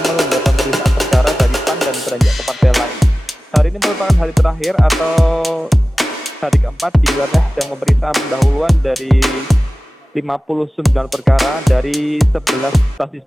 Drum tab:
CC |----------------|x---------------|----------------|----------------|
HH |xxxxxxxxxxxxxxox|x-x-x-x-x-x-x-x-|x-x-x-x-x-x-x-x-|x-x-x-x-x-x-x-x-|
CP |----------------|----x-------x---|----x-------x---|----x-------x---|
SD |oooooooooooooo--|----o-------o---|----o-------o---|----o-------o---|
BD |---o--o-o-o-----|o--o--o---o---o-|o--o--o---o-----|o--o--o---o---o-|

CC |----------------|----------------|
HH |x-x-x-x---------|x-x-x-x-x-x-x-x-|
CP |----x-----------|----x-------x---|
SD |----o-----------|----o-------o---|
BD |o--o--o---------|o--o--o---o---o-|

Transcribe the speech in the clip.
menunda pemeriksaan perkara dari PAN dan beranjak ke partai lain. Hari ini merupakan hari terakhir atau hari keempat digelarnya sidang pemeriksaan pendahuluan dari 59 perkara dari 11 basis